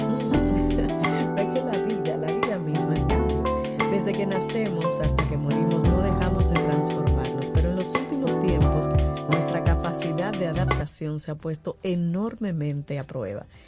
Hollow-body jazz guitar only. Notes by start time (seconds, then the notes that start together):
Already playing: E4
0.35 D4
0.90 E4
1.39 F#4
1.73 G4
2.28 G4
3.10 A4
3.45 C5
3.80 A4
4.35 A4
4.84 C5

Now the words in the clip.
Pero es que la vida, la vida misma es cambio. Desde que nacemos hasta que morimos no dejamos de transformarnos, pero en los últimos tiempos nuestra capacidad de adaptación se ha puesto enormemente a prueba.